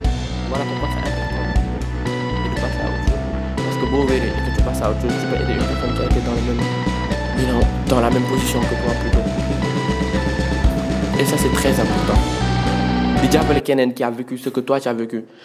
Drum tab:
CC |x-----------------------|------------------------|------------------------|------------------------|
RD |--------x-------x-------|x---x---x-------x-------|x-------x-------x-------|x---x---x-------x-------|
SD |o-------o-------o-------|o-------o-------o-------|o-------o-------o-------|o-------o-------o-------|
BD |o-----------------------|o-----------------------|o-----------------------|o-----------------------|

CC |x-----------------------|------------------------|------------------------|------------------------|
RD |--------x-------x-------|x---x---x-------x-------|------------------------|------------------------|
SD |o---o---o---o---o---o---|o---o---o---o---o---o---|o-o-o-o-o-o-o-o-o-o-o-o-|o-o-o-o-o-o-o-oooooooooo|
BD |o-----------------------|o-----------------------|o-----------------------|o-----------------------|

CC |x-----------------------|
RD |--------x-------x---x---|
SD |--------o-------o-------|
BD |o-----------------------|